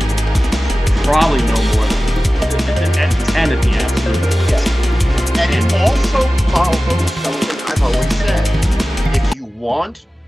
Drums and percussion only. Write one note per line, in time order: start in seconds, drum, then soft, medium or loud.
0.01 snare medium
0.01 closed hi-hat medium
0.01 ride medium
0.01 high conga medium
0.09 ride soft
0.09 high bongo medium
0.09 cabasa soft
0.18 closed hi-hat medium
0.18 ride medium
0.18 cabasa soft
0.27 ride soft
0.35 kick loud
0.35 snare soft
0.35 closed hi-hat medium
0.35 ride medium
0.35 high bongo soft
0.35 cabasa medium
0.44 snare soft
0.44 cabasa soft
0.52 snare loud
0.52 closed hi-hat medium
0.52 ride medium
0.52 cabasa soft
0.61 snare medium
0.70 snare soft
0.70 closed hi-hat medium
0.70 ride medium
0.87 kick loud
0.87 closed hi-hat medium
0.87 ride medium
0.87 cabasa soft
0.96 snare soft
1.04 snare medium
1.04 closed hi-hat medium
1.04 ride medium
1.04 cabasa soft
1.13 cabasa medium
1.21 snare loud
1.21 closed hi-hat medium
1.21 ride medium
1.21 cabasa soft
1.39 snare soft
1.39 closed hi-hat medium
1.39 ride medium
1.39 high conga medium
1.47 snare soft
1.47 high bongo medium
1.47 cabasa soft
1.56 closed hi-hat medium
1.56 open hi-hat medium
1.56 cabasa soft
1.66 ride soft
1.73 kick loud
1.73 closed hi-hat medium
1.73 ride medium
1.73 high bongo soft
1.73 cabasa medium
1.82 snare soft
1.82 cabasa soft
1.90 snare loud
1.90 closed hi-hat medium
1.90 ride medium
1.90 cabasa soft
2.00 ride soft
2.08 snare soft
2.08 closed hi-hat medium
2.08 ride medium
2.16 high bongo medium
2.25 kick loud
2.25 closed hi-hat medium
2.25 ride medium
2.25 cabasa medium
2.34 snare soft
2.42 snare medium
2.42 closed hi-hat medium
2.42 ride medium
2.42 cabasa soft
2.51 cabasa medium
2.59 snare loud
2.59 closed hi-hat medium
2.59 ride medium
2.59 cabasa soft
2.76 snare soft
2.76 closed hi-hat medium
2.76 ride medium
2.76 high conga medium
2.85 ride soft
2.85 high bongo medium
2.85 cabasa soft
2.94 closed hi-hat medium
2.94 ride medium
2.94 cabasa soft
3.02 ride soft
3.11 kick loud
3.11 snare soft
3.11 closed hi-hat medium
3.11 ride medium
3.11 high bongo soft
3.11 cabasa medium
3.20 snare soft
3.20 cabasa soft
3.28 snare loud
3.28 closed hi-hat medium
3.28 ride medium
3.28 cabasa soft
3.38 snare medium
3.45 snare soft
3.45 closed hi-hat medium
3.45 ride medium
3.63 kick loud
3.63 closed hi-hat medium
3.63 ride medium
3.63 cabasa medium
3.71 snare soft
3.80 snare medium
3.80 closed hi-hat medium
3.80 ride medium
3.80 cabasa soft
3.88 ride soft
3.88 cabasa medium
3.97 snare loud
3.97 closed hi-hat medium
3.97 ride medium
3.97 cabasa medium
4.14 snare soft
4.14 closed hi-hat medium
4.14 ride medium
4.14 high conga medium
4.23 snare soft
4.23 high bongo soft
4.23 cabasa soft
4.31 closed hi-hat medium
4.31 open hi-hat medium
4.31 cabasa medium
4.40 ride soft
4.48 kick loud
4.48 snare loud
4.48 closed hi-hat medium
4.48 ride medium
4.48 high bongo soft
4.48 cabasa medium
4.57 snare loud
4.57 ride medium
4.57 cabasa soft
4.66 snare loud
4.66 closed hi-hat medium
4.66 ride medium
4.66 cabasa medium
4.74 ride soft
4.83 snare soft
4.83 closed hi-hat medium
4.83 ride medium
4.92 high bongo medium
5.00 kick loud
5.00 closed hi-hat loud
5.00 ride medium
5.00 cabasa medium
5.09 snare medium
5.18 snare medium
5.18 closed hi-hat medium
5.18 ride medium
5.18 cabasa soft
5.27 cabasa medium
5.35 snare loud
5.35 closed hi-hat loud
5.35 ride medium
5.35 cabasa medium
5.52 snare soft
5.52 closed hi-hat medium
5.52 ride medium
5.52 high conga medium
5.61 ride soft
5.61 high bongo soft
5.61 cabasa soft
5.70 closed hi-hat medium
5.70 ride loud
5.70 cabasa medium
5.78 ride soft
5.86 kick loud
5.86 snare loud
5.86 snare soft
5.86 closed hi-hat medium
5.86 ride medium
5.86 high bongo soft
5.86 cabasa medium
5.91 snare medium
5.91 ride medium
5.95 snare loud
5.95 snare soft
5.95 ride medium
5.95 cabasa soft
6.04 snare loud
6.04 closed hi-hat medium
6.04 ride medium
6.04 cabasa medium
6.14 snare medium
6.21 snare soft
6.21 closed hi-hat medium
6.21 ride medium
6.38 kick loud
6.38 closed hi-hat loud
6.38 ride medium
6.38 cabasa medium
6.46 snare soft
6.55 snare medium
6.55 closed hi-hat medium
6.55 ride medium
6.55 high conga medium
6.55 cabasa soft
6.65 ride soft
6.65 cabasa medium
6.72 snare loud
6.72 closed hi-hat loud
6.72 ride medium
6.72 cabasa medium
6.90 snare soft
6.90 closed hi-hat medium
6.90 ride medium
6.90 high conga medium
6.99 snare soft
6.99 high bongo soft
6.99 cabasa soft
7.07 closed hi-hat loud
7.07 open hi-hat medium
7.07 cabasa medium
7.16 ride soft
7.16 high conga medium
7.24 snare loud
7.24 closed hi-hat medium
7.24 ride medium
7.24 high bongo soft
7.24 cabasa medium
7.33 snare loud
7.33 ride medium
7.33 cabasa soft
7.42 snare loud
7.42 closed hi-hat loud
7.42 ride medium
7.42 cabasa medium
7.50 snare loud
7.50 clap medium
7.50 ride medium
7.59 closed hi-hat medium
7.59 ride medium
7.59 cabasa soft
7.68 clap loud
7.68 high bongo medium
7.76 kick loud
7.76 closed hi-hat loud
7.76 crash loud
7.76 ride loud
7.76 cabasa soft
7.85 snare medium
7.93 snare medium
7.93 closed hi-hat medium
7.93 ride medium
7.93 cabasa soft
8.02 high conga loud
8.02 cabasa medium
8.10 snare loud
8.10 closed hi-hat loud
8.10 ride medium
8.10 cabasa soft
8.28 snare medium
8.28 closed hi-hat medium
8.28 ride medium
8.28 high conga medium
8.37 ride soft
8.37 high bongo medium
8.37 cabasa soft
8.45 closed hi-hat loud
8.45 ride medium
8.45 cabasa soft
8.54 ride soft
8.54 high conga medium
8.62 kick loud
8.62 snare soft
8.62 closed hi-hat medium
8.62 ride medium
8.62 high bongo soft
8.62 cabasa medium
8.72 snare soft
8.72 cabasa soft
8.80 snare loud
8.80 closed hi-hat loud
8.80 ride medium
8.80 high conga medium
8.80 cabasa soft
8.89 snare medium
8.97 snare soft
8.97 closed hi-hat medium
8.97 ride medium
9.05 high conga loud
9.14 kick loud
9.14 closed hi-hat loud
9.14 ride medium
9.14 cabasa soft
9.23 snare soft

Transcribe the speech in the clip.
probably no more than uh, at ten at the absolute oldest. And, And- it also follows something I've always said. If you want